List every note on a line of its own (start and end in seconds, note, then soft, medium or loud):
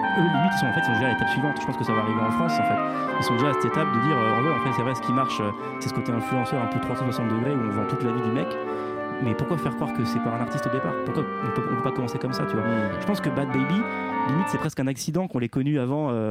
0.02 0.63 G2 medium
0.02 0.60 G2 medium
0.02 0.36 G5 loud
0.02 0.65 A#5 medium
0.34 0.50 F5 loud
0.49 1.70 G5 loud
0.63 1.23 F2 medium
0.63 1.21 F2 medium
0.63 1.21 A#3 medium
0.63 1.21 D4 medium
0.63 1.21 G4 medium
0.63 0.95 A5 medium
0.94 0.99 C6 medium
0.98 1.88 A#5 medium
1.25 1.85 D2 medium
1.25 1.82 D2 medium
1.25 1.82 A#3 medium
1.25 1.82 D4 medium
1.25 1.82 G4 medium
1.85 2.46 D#2 medium
1.85 2.43 D#2 medium
1.85 2.00 G4 loud
1.85 2.86 C6 medium
2.16 2.49 F4 medium
2.47 3.07 D#3 medium
2.47 3.05 D#3 medium
2.47 3.05 C4 medium
2.47 3.05 G4 medium
2.47 2.79 F5 loud
2.78 2.93 D#5 loud
2.93 3.08 D5 medium
3.08 3.70 D2 medium
3.08 3.68 D2 medium
3.08 3.67 A3 medium
3.08 3.68 D4 soft
3.08 3.68 F#4 soft
3.08 3.42 C5 loud
3.08 3.71 C6 medium
3.41 3.70 A4 loud
3.71 4.33 G2 medium
3.71 4.31 G2 medium
3.71 5.25 G4 loud
3.71 4.28 A#5 medium
3.71 3.75 C6 medium
4.34 4.96 A#2 medium
4.34 4.93 A#2 medium
4.34 4.93 A#3 medium
4.34 4.94 D4 medium
4.34 4.94 G4 medium
4.34 4.68 C6 medium
4.66 4.97 A#5 medium
4.97 5.58 A2 medium
4.97 5.56 A2 medium
4.97 5.56 A#3 soft
4.97 5.56 D4 soft
4.97 5.56 G4 medium
4.97 5.31 D6 medium
5.29 5.59 C6 medium
5.29 5.34 C#6 medium
5.59 6.17 C3 soft
5.59 6.17 C3 medium
5.59 7.39 C4 medium
5.59 5.66 A4 medium
5.91 6.18 C4 soft
5.91 6.48 D#4 soft
5.91 5.98 G4 medium
5.91 6.48 G4 soft
6.20 6.50 C4 soft
6.20 6.81 C4 medium
6.20 6.51 G5 medium
6.52 6.79 C4 soft
6.52 6.79 D#4 soft
6.52 6.80 G4 soft
6.52 6.84 F5 medium
6.82 7.39 C3 soft
6.82 7.42 C3 medium
6.82 7.00 D#5 medium
6.98 7.13 C5 medium
7.13 7.40 A3 soft
7.13 7.40 D#4 soft
7.13 7.41 A4 soft
7.13 7.43 D5 medium
7.43 8.03 C3 medium
7.43 8.00 C3 soft
7.43 8.03 A4 medium
7.43 7.50 C5 medium
7.73 8.31 A3 soft
7.73 8.31 D4 soft
7.73 8.31 F#4 soft
7.73 8.06 A#4 medium
8.04 8.64 A#2 medium
8.04 8.61 A#2 soft
8.04 8.64 F#4 medium
8.04 8.34 A4 medium
8.35 8.92 A3 soft
8.35 8.92 D4 soft
8.35 8.92 F#4 soft
8.35 8.65 C5 medium
8.65 9.24 A2 medium
8.65 9.22 A2 soft
8.65 9.83 D4 medium
8.65 8.72 A4 medium
8.96 9.23 A3 soft
8.96 9.23 D4 soft
8.96 9.23 F#4 soft
8.96 9.27 D5 medium
9.26 9.84 A#2 medium
9.26 9.82 A#2 soft
9.26 9.55 A#4 medium
9.56 10.12 D4 soft
9.56 9.62 G4 medium
9.56 10.12 G4 soft
9.85 10.45 A#3 medium
9.85 10.42 A#3 soft
9.85 10.45 D4 medium
9.85 9.92 G5 medium
10.15 10.44 D4 soft
10.15 10.44 G4 soft
10.15 10.47 F5 medium
10.45 11.05 A2 medium
10.45 11.03 A2 soft
10.45 11.05 F#4 medium
10.45 10.77 D5 medium
10.76 11.04 A3 soft
10.76 11.04 C4 soft
10.76 11.04 F#4 soft
10.76 11.05 C5 medium
11.06 11.66 G2 medium
11.06 11.63 G2 soft
11.06 11.98 G4 medium
11.06 11.36 A#4 medium
11.36 11.93 A#3 soft
11.36 11.93 D4 soft
11.36 11.93 G4 soft
11.36 11.41 A#4 medium
11.40 11.66 A4 medium
11.66 12.26 D2 medium
11.66 12.23 D2 medium
11.66 11.96 G4 medium
11.96 12.24 A#3 soft
11.96 12.24 D4 soft
11.96 12.25 G4 soft
11.96 12.28 A#4 medium
12.27 12.86 G2 medium
12.27 12.84 G2 soft
12.27 12.84 E4 medium
12.27 12.59 G4 medium
12.57 12.85 C#4 soft
12.57 12.85 E4 soft
12.57 12.85 A4 soft
12.57 12.88 C#5 medium
12.87 13.47 F#2 medium
12.87 13.45 F#2 medium
12.87 13.20 D4 medium
12.87 13.27 D5 medium
13.18 13.46 C4 soft
13.18 13.48 C4 medium
13.18 13.75 D4 soft
13.18 13.76 A4 soft
13.48 14.08 G2 medium
13.48 14.06 G2 medium
13.48 13.82 D4 medium
13.48 14.11 F#5 medium
13.79 14.36 C4 soft
13.79 14.36 D4 soft
13.79 14.11 D#4 medium
13.79 14.37 A4 soft
14.09 14.65 A2 medium
14.09 14.65 D4 medium
14.09 14.42 A#5 loud
14.40 14.65 C4 soft
14.40 14.65 D4 soft
14.40 14.65 A4 soft
14.40 14.65 A5 medium